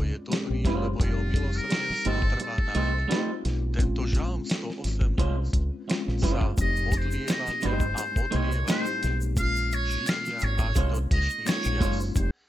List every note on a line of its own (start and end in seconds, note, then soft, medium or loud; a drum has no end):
0.00 0.11 C#2 medium
0.00 0.29 G#3 medium
0.00 0.31 C4 medium
0.00 0.32 C#4 medium
0.00 1.01 F4 medium
0.29 0.90 G#3 medium
0.29 0.90 C4 medium
0.29 0.91 C#4 medium
0.29 0.92 G4 medium
0.29 muted clean electric guitar stroke soft
0.29 snare medium
0.29 closed hi-hat medium
0.50 0.63 A#1 medium
0.65 0.94 F#1 medium
0.65 0.86 G#3 medium
0.65 0.86 C#4 medium
0.65 0.86 F4 medium
0.65 0.87 C5 medium
0.65 kick medium
0.65 snare soft
0.65 closed hi-hat medium
0.99 1.58 F1 medium
0.99 1.04 G3 medium
0.99 2.20 C4 medium
0.99 2.20 D#4 medium
0.99 2.21 G4 medium
0.99 kick loud
0.99 closed hi-hat medium
1.03 2.22 G3 medium
1.03 1.58 F4 medium
1.34 kick medium
1.34 closed hi-hat medium
1.56 2.09 A#4 loud
1.70 muted clean electric guitar stroke soft
1.70 snare loud
1.70 closed hi-hat medium
1.90 muted fingered electric bass stroke soft
1.90 snare soft
2.05 2.35 G1 medium
2.05 2.21 A3 medium
2.05 2.22 D#4 medium
2.05 2.22 G4 medium
2.05 2.41 A4 medium
2.05 2.22 C5 medium
2.05 closed hi-hat medium
2.22 kick medium
2.40 3.41 A4 medium
2.40 muted clean electric guitar stroke soft
2.40 closed hi-hat medium
2.58 kick medium
2.75 3.04 C2 medium
2.75 2.91 A3 medium
2.75 2.91 D#4 medium
2.75 2.92 G4 medium
2.75 2.92 C5 medium
2.75 closed hi-hat medium
3.08 3.29 A3 medium
3.08 3.69 A3 medium
3.08 3.69 C4 medium
3.08 3.30 D#4 medium
3.08 3.70 D#4 medium
3.08 3.70 F4 medium
3.08 3.30 G4 medium
3.08 3.30 C5 medium
3.08 closed hi-hat medium
3.12 snare medium
3.45 3.80 B1 medium
3.45 snare soft
3.45 closed hi-hat medium
3.78 4.38 A#1 medium
3.78 4.98 G#3 medium
3.78 4.99 C4 medium
3.78 5.00 C#4 medium
3.78 kick loud
3.78 closed hi-hat medium
3.83 5.01 F4 medium
4.13 kick medium
4.13 closed hi-hat medium
4.50 snare loud
4.50 closed hi-hat medium
4.70 snare soft
4.84 5.13 G#1 medium
4.84 snare soft
4.84 closed hi-hat medium
5.01 kick medium
5.18 5.48 C2 medium
5.18 5.35 G#3 medium
5.18 5.35 C#4 medium
5.18 5.35 F4 medium
5.18 5.35 C5 medium
5.18 kick medium
5.18 closed hi-hat medium
5.53 5.69 C#2 medium
5.53 kick medium
5.53 closed hi-hat medium
5.87 6.48 G#3 medium
5.87 6.48 C4 medium
5.87 6.49 C#4 medium
5.87 6.50 F4 medium
5.87 muted clean electric guitar stroke soft
5.87 snare medium
5.87 closed hi-hat medium
6.08 6.21 A#1 medium
6.08 snare soft
6.22 6.53 F#1 medium
6.22 6.43 G#3 medium
6.22 6.44 C#4 medium
6.22 6.44 F4 medium
6.22 6.44 C5 medium
6.22 kick medium
6.22 snare soft
6.22 closed hi-hat medium
6.41 kick medium
6.57 7.17 F1 medium
6.57 6.65 G3 medium
6.57 7.78 C4 medium
6.57 7.79 D#4 medium
6.57 6.99 D#5 medium
6.57 kick medium
6.57 closed hi-hat medium
6.57 shaker medium
6.62 7.81 A3 medium
6.62 7.80 G4 medium
6.76 shaker soft
6.92 kick medium
6.92 closed hi-hat medium
6.92 shaker soft
6.97 7.33 C5 medium
7.11 shaker soft
7.28 7.68 D#5 medium
7.28 finger snap medium
7.28 muted clean electric guitar stroke soft
7.28 snare loud
7.28 closed hi-hat medium
7.28 shaker medium
7.47 muted fingered electric bass stroke soft
7.47 snare soft
7.47 shaker soft
7.61 7.93 G1 medium
7.61 7.83 A3 medium
7.61 7.84 D#4 medium
7.61 7.84 G4 medium
7.61 7.84 C5 medium
7.61 closed hi-hat medium
7.61 shaker soft
7.66 8.37 C5 medium
7.80 kick medium
7.80 shaker soft
7.97 muted clean electric guitar stroke soft
7.97 closed hi-hat medium
7.97 shaker medium
8.16 kick medium
8.16 shaker soft
8.31 8.63 C2 medium
8.31 8.48 A3 medium
8.31 8.49 D#4 medium
8.31 8.49 G4 medium
8.31 8.49 C5 medium
8.31 closed hi-hat medium
8.36 8.69 C#5 medium
8.52 shaker soft
8.67 8.74 G3 medium
8.67 8.84 A3 medium
8.67 9.28 C4 medium
8.67 8.84 D#4 medium
8.67 9.28 D#4 medium
8.67 8.84 G4 medium
8.67 9.29 G4 medium
8.67 8.85 C5 medium
8.67 9.18 C5 medium
8.67 finger snap medium
8.67 snare loud
8.67 closed hi-hat medium
8.67 shaker medium
8.73 9.30 A3 medium
8.86 shaker soft
9.03 9.38 B1 medium
9.03 snare soft
9.03 closed hi-hat medium
9.03 shaker soft
9.21 shaker soft
9.36 9.96 A#1 medium
9.36 10.57 G#3 medium
9.36 10.58 A#3 medium
9.36 10.58 C#4 medium
9.36 9.76 F5 loud
9.36 kick loud
9.36 closed hi-hat medium
9.36 shaker medium
9.40 10.59 F4 medium
9.56 shaker soft
9.72 10.10 C#5 medium
9.72 closed hi-hat medium
9.72 shaker soft
9.91 shaker soft
10.06 10.45 F5 medium
10.06 finger snap medium
10.06 snare loud
10.06 closed hi-hat medium
10.06 shaker medium
10.25 snare soft
10.25 shaker soft
10.39 10.71 G#1 medium
10.39 closed hi-hat medium
10.39 shaker soft
10.44 10.86 C#5 medium
10.58 kick medium
10.58 shaker soft
10.75 11.06 C2 medium
10.75 10.92 G#3 medium
10.75 10.93 C#4 medium
10.75 10.93 F4 medium
10.75 10.94 C5 medium
10.75 kick medium
10.75 closed hi-hat medium
10.75 shaker medium
10.95 shaker soft
11.11 11.27 C#2 medium
11.11 11.50 D#5 medium
11.11 kick medium
11.11 closed hi-hat medium
11.30 shaker soft
11.45 12.06 G#3 medium
11.45 12.06 A#3 medium
11.45 12.07 C#4 medium
11.45 11.54 D#4 medium
11.45 12.00 C#5 medium
11.45 finger snap medium
11.45 muted clean electric guitar stroke soft
11.45 closed hi-hat medium
11.45 shaker medium
11.49 snare loud
11.55 12.11 F4 medium
11.64 11.79 A#1 medium
11.64 shaker soft
11.80 12.11 F#1 medium
11.80 11.97 G#3 medium
11.80 11.98 C#4 medium
11.80 11.98 F4 medium
11.80 11.98 C5 medium
11.80 kick medium
11.80 snare soft
11.80 closed hi-hat medium
11.80 shaker soft
12.00 shaker soft
12.15 12.31 F1 medium
12.15 12.23 G3 medium
12.15 12.31 C4 medium
12.15 12.31 D#4 medium
12.15 12.31 C5 medium
12.15 kick medium
12.15 closed hi-hat medium
12.15 shaker medium
12.20 12.31 A3 medium
12.20 12.31 G4 medium